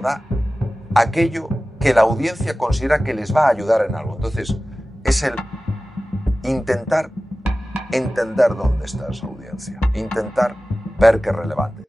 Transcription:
0.01 taiko high soft
0.16 taiko high soft
0.31 taiko loud
0.31 taiko low-mid medium
0.31 taiko mid medium
0.31 taiko high medium
0.46 taiko high soft
0.61 taiko low-mid medium
0.61 taiko mid medium
0.61 taiko high soft
0.75 taiko high soft
0.90 taiko low-mid medium
0.90 taiko mid medium
0.90 taiko high medium
1.06 taiko low-mid medium
1.06 taiko mid medium
1.06 taiko high soft
1.21 taiko low-mid medium
1.21 taiko mid medium
1.21 taiko high soft
1.36 taiko high soft
1.50 taiko low-mid medium
1.50 taiko mid loud
1.50 taiko high medium
1.80 taiko medium
1.80 taiko low-mid medium
1.80 taiko mid medium
1.80 taiko high soft
1.96 taiko high soft
2.10 taiko low-mid medium
2.10 taiko mid medium
2.10 taiko high medium
2.40 taiko low-mid medium
2.40 taiko mid medium
2.40 taiko high soft
2.55 taiko high soft
2.69 taiko medium
2.69 taiko low-mid medium
2.69 taiko mid medium
2.69 taiko high medium
2.85 taiko high soft
3.00 taiko low-mid medium
3.00 taiko mid medium
3.00 taiko high medium
3.15 taiko high soft
3.29 taiko low-mid loud
3.29 taiko mid medium
3.29 taiko high medium
3.59 taiko high medium
3.75 taiko high soft
3.89 taiko low-mid medium
3.89 taiko mid medium
3.89 taiko high medium
4.04 taiko low-mid medium
4.04 taiko mid medium
4.04 taiko high soft
4.19 taiko medium
4.19 taiko low-mid medium
4.19 taiko mid medium
4.19 taiko high soft
4.34 taiko low-mid medium
4.34 taiko mid medium
4.34 taiko high soft
4.49 taiko medium
4.49 taiko low-mid medium
4.49 taiko mid medium
4.49 taiko high medium
4.78 taiko high soft
4.94 taiko high soft
5.08 taiko rim medium
5.08 taiko loud
5.08 taiko high medium
5.38 taiko rim medium
5.38 taiko high medium
5.53 taiko high medium
5.68 taiko low-mid loud
5.68 taiko high medium
5.97 taiko high medium
6.13 taiko low-mid medium
6.13 taiko high medium
6.26 taiko loud
6.26 taiko low-mid loud
6.26 taiko high medium
6.57 taiko low-mid medium
6.57 taiko high medium
6.72 taiko low-mid medium
6.72 taiko high medium
6.87 taiko high medium
7.17 taiko high medium
7.31 taiko high medium
7.45 taiko rim medium
7.45 taiko loud
7.45 taiko high medium
7.75 taiko rim medium
7.75 taiko high medium
7.90 taiko high medium
8.05 taiko mid loud
8.05 taiko high medium
8.36 taiko high medium
8.50 taiko mid medium
8.50 taiko high medium
8.63 taiko loud
8.63 taiko mid loud
8.63 taiko high medium
8.93 taiko mid medium
8.93 taiko high medium
9.08 taiko mid medium
9.08 taiko high medium
9.23 taiko high medium
9.53 taiko high medium
9.67 taiko high medium
9.82 taiko rim medium
9.82 taiko loud
9.82 taiko high medium
10.11 taiko rim medium
10.11 taiko high medium
10.27 taiko high medium
10.41 taiko high medium
10.70 taiko low-mid medium
10.70 taiko high medium
10.86 taiko high medium
10.99 taiko loud
10.99 taiko low-mid medium
10.99 taiko high medium
11.14 taiko low-mid medium
11.30 taiko low-mid medium
11.30 taiko high medium
11.44 taiko low-mid medium
11.44 taiko high medium
11.59 taiko low-mid medium
11.59 taiko high medium

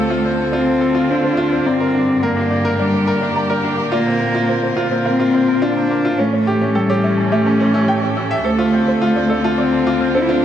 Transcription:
0.00 1.63 D2 medium
0.00 6.19 D3 medium
0.00 0.20 A3 medium
0.00 0.25 C4 medium
0.00 2.57 C4 medium
0.00 0.10 F4 medium
0.00 0.26 G4 medium
0.00 0.81 A4 medium
0.00 1.66 A4 medium
0.10 0.18 F4 medium
0.10 0.21 C5 medium
0.25 0.38 C4 medium
0.25 0.31 D5 medium
0.39 2.44 F4 medium
0.39 0.43 A5 medium
0.52 1.11 C4 medium
0.52 0.66 F4 medium
0.52 0.59 D5 medium
0.67 0.80 C4 medium
0.67 0.71 A5 medium
0.81 0.94 A4 medium
0.81 0.85 D6 medium
0.95 1.03 F4 medium
0.95 1.05 F6 medium
1.09 1.23 C4 medium
1.09 1.67 D4 medium
1.09 1.20 C5 medium
1.24 1.28 C5 medium
1.37 1.51 F4 medium
1.37 1.42 F5 medium
1.52 1.65 C4 medium
1.52 1.56 C5 medium
1.66 3.89 G2 medium
1.66 2.24 C4 medium
1.66 1.79 D5 medium
1.66 1.73 A#5 medium
1.80 1.88 A#4 medium
1.80 1.91 D5 medium
1.95 2.08 D4 medium
1.95 2.01 G5 medium
2.08 4.83 G4 medium
2.08 2.12 D6 medium
2.22 2.78 A#3 medium
2.22 2.36 A#4 medium
2.22 2.29 G5 medium
2.29 4.81 A#3 medium
2.37 2.50 D4 medium
2.37 2.41 D6 medium
2.51 2.64 D5 medium
2.51 2.55 G6 medium
2.65 2.73 A#4 medium
2.65 6.18 A#4 medium
2.65 2.75 G6 medium
2.79 3.31 G3 medium
2.79 2.93 D4 medium
2.79 2.89 D5 medium
2.94 2.97 D5 medium
3.07 3.21 A#4 medium
3.07 3.11 A#5 medium
3.21 3.35 D4 medium
3.21 3.25 D5 medium
3.36 3.49 D5 medium
3.36 3.42 A#5 medium
3.50 3.58 A#4 medium
3.50 3.60 D5 medium
3.64 3.77 D4 medium
3.64 3.71 G5 medium
3.77 3.82 D6 medium
3.92 6.16 A#2 medium
3.92 4.73 A#3 medium
3.92 4.05 F4 medium
3.92 3.99 D5 medium
4.06 4.20 C4 medium
4.06 4.10 A#5 medium
4.20 4.34 A#4 medium
4.20 4.25 D6 medium
4.34 6.19 C4 medium
4.34 4.43 F4 medium
4.34 4.45 F6 medium
4.49 4.62 C4 medium
4.49 4.59 C5 medium
4.63 4.67 C5 medium
4.68 6.19 F4 medium
4.76 4.90 F4 medium
4.76 4.81 F5 medium
4.91 5.05 C4 medium
4.91 4.95 C5 medium
5.05 5.64 C4 medium
5.05 5.19 A#4 medium
5.05 5.12 F5 medium
5.20 5.28 F4 medium
5.20 5.30 C5 medium
5.34 5.47 C4 medium
5.34 5.41 D5 medium
5.48 5.52 A#5 medium
5.62 6.21 D4 medium
5.62 5.75 F4 medium
5.62 5.69 D5 medium
5.76 5.90 C4 medium
5.76 5.80 A#5 medium
5.90 6.04 A#4 medium
5.90 5.94 D6 medium
6.04 6.13 F4 medium
6.04 6.15 F6 medium
6.18 8.43 A2 medium
6.18 8.45 E3 medium
6.18 6.78 A3 medium
6.18 6.32 C#4 medium
6.18 6.29 C#5 medium
6.33 6.37 C#5 medium
6.47 6.61 G4 medium
6.47 6.51 G5 medium
6.61 6.75 C#4 medium
6.61 6.65 C#5 medium
6.75 7.34 G3 medium
6.75 8.45 C#4 medium
6.75 6.89 A4 medium
6.75 6.82 G5 medium
6.90 6.98 G4 medium
6.90 7.00 C#5 medium
7.03 7.17 C#4 medium
7.03 9.36 G4 medium
7.03 7.10 E5 medium
7.18 10.45 A4 medium
7.18 7.22 A5 medium
7.32 7.89 A3 medium
7.32 7.45 G4 medium
7.32 7.39 E5 medium
7.46 7.59 C#4 medium
7.46 7.50 A5 medium
7.60 7.73 C#4 medium
7.60 7.64 C#5 medium
7.74 7.88 C#4 medium
7.74 7.79 E6 medium
7.88 8.02 G5 medium
7.88 7.95 G5 medium
8.03 8.10 C#5 medium
8.17 8.30 C#4 medium
8.17 8.24 E6 medium
8.31 8.44 E5 medium
8.31 8.35 E5 medium
8.44 10.45 D2 medium
8.44 10.45 D3 medium
8.44 9.26 A3 medium
8.44 8.58 A4 medium
8.44 8.55 C5 medium
8.59 8.67 F4 medium
8.59 8.63 C5 medium
8.73 8.87 C4 medium
8.73 8.78 F5 medium
8.88 8.92 C5 medium
9.02 9.15 F4 medium
9.02 9.09 F5 medium
9.08 10.45 C4 medium
9.16 9.29 C4 medium
9.16 9.23 D5 medium
9.27 10.45 F4 medium
9.27 9.43 A4 medium
9.27 9.37 D5 medium
9.44 9.52 F4 medium
9.44 9.48 A5 medium
9.58 9.72 C4 medium
9.58 10.11 C4 medium
9.58 9.65 D5 medium
9.72 9.77 A5 medium
9.86 10.00 F4 medium
9.86 9.91 D6 medium
10.01 10.14 C4 medium
10.01 10.11 F6 medium
10.15 10.23 D4 medium
10.15 10.28 A4 medium
10.15 10.25 C5 medium
10.22 10.32 E4 medium
10.29 10.45 D4 medium
10.29 10.37 F4 medium
10.29 10.33 C5 medium

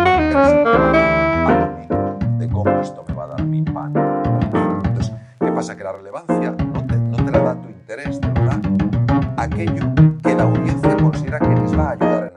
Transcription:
0.00 0.13 F#2 medium
0.05 0.20 F#4 loud
0.14 0.43 D#2 medium
0.19 0.36 D#4 loud
0.34 0.49 C#4 medium
0.43 0.60 E2 medium
0.48 0.63 D4 loud
0.61 0.79 A#3 medium
0.61 muted upright bass stroke soft
0.73 1.02 C#2 loud
0.73 1.16 E3 medium
0.73 1.17 A3 medium
0.73 1.17 D4 medium
0.73 1.17 G4 medium
0.73 1.17 C5 medium
0.78 0.93 C4 medium
0.93 1.52 E4 medium
1.03 1.31 D2 medium
1.33 1.61 E2 medium
1.48 1.59 D3 medium
1.48 1.60 G3 medium
1.48 1.60 C4 medium
1.48 1.60 F4 medium
1.48 1.60 A#4 medium
1.90 2.18 G2 medium
1.90 2.06 D3 soft
1.90 2.06 G3 soft
1.90 2.06 C4 soft
1.90 2.06 F4 soft
1.90 2.06 A#4 soft
2.21 2.47 A#2 medium
2.51 2.77 G2 medium
2.65 2.76 D3 medium
2.65 2.77 G3 medium
2.65 2.77 C4 medium
2.65 2.77 F4 medium
2.65 2.77 C5 medium
3.09 3.35 C3 medium
3.38 3.64 D#3 medium
3.67 3.93 D3 medium
3.95 4.38 D3 medium
3.95 4.38 G3 medium
3.95 4.38 C4 medium
3.95 4.39 F4 soft
3.95 4.39 A#4 medium
4.24 4.41 A#2 medium
4.41 4.55 A2 medium
4.53 4.83 G2 medium
4.53 4.69 C3 soft
4.53 4.69 F3 soft
4.53 4.69 A#3 soft
4.53 4.69 D#4 soft
4.53 4.69 A4 medium
4.84 4.99 A#2 medium
5.00 5.11 A2 medium
5.41 5.56 C3 soft
5.41 5.56 F3 soft
5.41 5.57 A#3 soft
5.41 5.57 D#4 soft
5.41 5.57 A4 medium
6.29 6.44 F3 medium
6.29 6.44 A#3 soft
6.29 6.44 D#4 soft
6.29 6.45 G#4 soft
6.29 6.45 C5 medium
6.59 6.74 C#3 medium
6.75 6.87 C3 medium
6.89 7.15 A#2 medium
7.18 7.33 C#3 medium
7.33 7.41 C3 medium
7.33 7.44 F3 medium
7.33 7.44 A#3 medium
7.33 7.45 D#4 medium
7.33 7.45 G#4 medium
7.33 7.44 C#5 medium
8.05 8.21 C#3 medium
8.23 8.33 C3 medium
8.36 8.50 A#2 medium
8.51 8.62 G#2 medium
8.64 8.79 G2 medium
8.79 8.91 G#2 medium
8.93 9.08 A#2 medium
9.08 9.20 C#3 loud
9.22 9.37 C3 medium
9.37 9.49 D#2 medium
9.51 9.66 G#2 medium
9.67 9.79 C#3 medium
9.81 9.96 C3 medium
9.97 10.04 D#3 loud
10.24 10.64 F3 medium
10.24 10.64 A#3 medium
10.24 10.64 D#4 medium
10.24 10.64 G#4 medium
10.24 10.64 C5 medium
10.39 10.54 A#2 medium
10.55 10.66 C3 medium
10.68 10.83 C#3 medium
10.83 10.95 D3 medium
10.83 10.94 D#3 medium
10.83 10.94 G#3 medium
10.83 10.94 D4 medium
10.83 10.95 G4 medium
10.83 10.95 A#4 medium
10.98 11.13 D#3 medium
11.13 11.25 D3 medium
11.27 11.43 C3 medium
11.40 11.55 A#2 medium
11.40 11.80 F3 medium
11.40 11.80 A#3 medium
11.40 11.80 D#4 medium
11.40 11.80 G#4 soft
11.40 11.81 C5 medium
11.56 11.72 G#2 medium
11.73 11.79 D#2 medium
12.00 12.11 F3 medium
12.00 12.11 A#3 medium
12.00 12.11 D#4 medium
12.00 12.12 G#4 medium
12.00 12.12 D#5 medium

